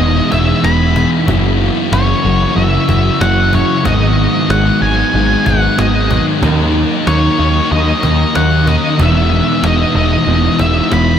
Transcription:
Already playing: E2 B2 E3 D#5
0.00 E1 G#3 B3 D#4 G#4
0.31 E1 B3 D#4 G#4 E5, cajon bass
0.62 E1 E2 B2 E3 G#3 B3 D#4 G#4 B5, cajon slap
0.94 B2 E3 B3 D#4 G#4, cajon bass
1.27 F#1 F#2 C#3 E3 F#3 A#3 E4 F#4, cajon bass
1.60 C#3 F#3
1.91 F#1 F#2 C#3 E3 F#3 A#3 E4 F#4 C#5, cajon slap
2.24 F#1 F#2 C#3 F#3
2.55 F#1 E3 A#3 E4 F#4 E5
2.88 F#1 E3 A#3 E4 F#4, cajon bass
3.19 F#1 F#2 C#3 E3 F#3 A#3 E4 F#4 F#5, cajon slap
3.52 C#3 E3 F#3 A#3 E4 F#4 C#5, cajon bass
3.83 G#1 G#2 D#3 F#3 G#3 B3 D#4 G#4 D#5, cajon bass
4.16 D#3 G#3
4.48 G#1 G#2 D#3 F#3 G#3 B3 D#4 G#4 F#5, cajon slap
4.81 G#1 G#2 D#3 G#3 G#5
5.12 G#1 F#3 B3 D#4 G#4
5.44 G#1 F#3 B3 D#4 G#4 F#5, cajon bass
5.75 G#1 G#2 F#3 B3 D#4 G#4 D#5, cajon slap
5.79 D#3 G#3
6.08 D#3 F#3 G#3 B3 D#4 G#4, cajon bass
6.41 D#2 D#3 F#3 A#3 C#4 D#4 A#4, cajon bass
6.74 A#3 D#4
7.05 D#2 D#3 F#3 A#3 C#4 D#4 A#4 C#5, cajon slap
7.39 D#2 D#3 A#3 D#4
7.70 D#2 F#3 C#4 D#4 A#4 D#5
8.02 D#2 C#4 D#4 A#4, cajon bass
8.33 D#2 D#3 F#3 A#3 C#4 D#4 A#4 F#5, cajon slap
8.37 D#4
8.66 A#3 C#4 D#4 A#4 D#5, cajon bass
8.97 E1 E2 B2 E3 G#3 B3 D#4, cajon bass
9.02 E3 E5
9.31 B2 E3
9.62 E1 E2 B2 E3 G#3 B3 D#4, cajon slap
9.66 D#5
9.95 E1 E2 B2 E3 D#5
10.26 E1 E3 G#3 B3 D#4
10.58 E1 G#3 B3 D#4 E5, cajon bass
10.90 E1 E2 B2 E3 G#3 B3 D#4 B5, cajon slap

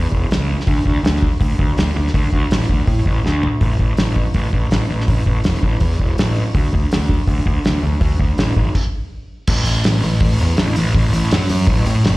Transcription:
0.12 E1, kick
0.31 C#2, snare, open hi-hat
0.60 snare
0.67 D2, kick, open hi-hat
0.86 D2, kick
1.03 D2, snare, open hi-hat
1.16 snare
1.22 kick
1.40 D2, kick, open hi-hat
1.59 D2, kick
1.78 D2, snare, open hi-hat
1.96 D2
2.07 snare
2.14 D2, kick, open hi-hat
2.32 D2, kick
2.51 A1, snare, open hi-hat
2.62 snare
2.69 D2, kick
2.87 A2, kick, open hi-hat
3.06 A1, kick
3.25 D2, snare
3.43 floor tom
3.61 A1, kick, open hi-hat
3.79 A1, kick
3.97 A1, snare, open hi-hat
4.16 kick
4.34 A1, kick, open hi-hat
4.53 A1, kick
4.71 A1, snare, open hi-hat
4.89 A1
5.01 snare
5.08 A1, kick, open hi-hat
5.26 A1, kick
5.44 E1, snare, open hi-hat
5.54 snare
5.63 A1, kick
5.80 E2, kick, open hi-hat
6.00 E1, kick
6.18 A1, snare, open hi-hat
6.55 D2, kick, open hi-hat
6.73 D2, kick
6.91 D2, snare, open hi-hat
7.02 snare
7.09 kick
7.27 D2, kick, open hi-hat
7.46 D2, kick
7.64 D2, snare, open hi-hat
7.83 D2
8.01 D2, kick, open hi-hat
8.20 D2, kick
8.38 A1, snare, open hi-hat
8.56 G#1, kick
8.75 kick, crash
9.47 A1, kick, crash
9.65 A1, open hi-hat
9.84 A1, snare, open hi-hat
10.02 A1, open hi-hat
10.20 A1, kick, open hi-hat
10.38 E2, open hi-hat
10.57 A1, snare, open hi-hat
10.76 A1, open hi-hat
10.95 A1, kick, open hi-hat
11.13 A1, open hi-hat
11.31 F#2, snare, open hi-hat
11.49 F#2, open hi-hat
11.67 A1, kick, open hi-hat
11.86 A2, open hi-hat
12.04 F#1, snare, open hi-hat

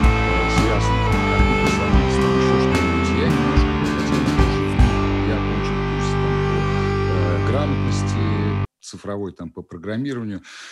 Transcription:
0.01 A1 A2 E3 A4, kick, crash
0.06 A3
0.30 A1
0.57 A1, snare, crash
0.81 B4
1.07 G1 A4
1.12 G2 D3 G3, crash
1.39 G1, kick
1.64 D2, snare, crash
1.90 C2 C3 G4
1.94 G3 C4, kick
2.18 C2, crash
2.71 E2 A4, snare, crash
3.27 D2 D3 G4, crash
3.31 A3 D4
3.56 D2, kick
3.82 D2, snare
3.98 snare
4.09 D2, snare
4.26 snare
4.37 G1 G2 D3 G4, kick, snare
4.41 G3
4.77 G1 G2 D3 G4, kick, crash
4.82 G3

